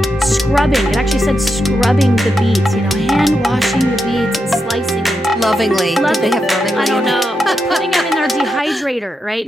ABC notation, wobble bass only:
X:1
M:4/4
L:1/8
Q:"Swing 16ths" 1/4=167
K:Gm
V:1 name="Wobble bass" clef=bass
A,,,4 G,,,4 | G,,,2 G,,6 | A,,,4 B,,,2 G,,,2 | F,,,2 F,,6 |
G,,,4 F,,,4 | F,,,2 F,,6 |]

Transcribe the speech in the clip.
scrubbing? It actually said scrubbing the beets, you know, hand washing the beets and slicing and lovingly. Love Did they have lovingly? I don't know. But putting them in our dehydrator, right?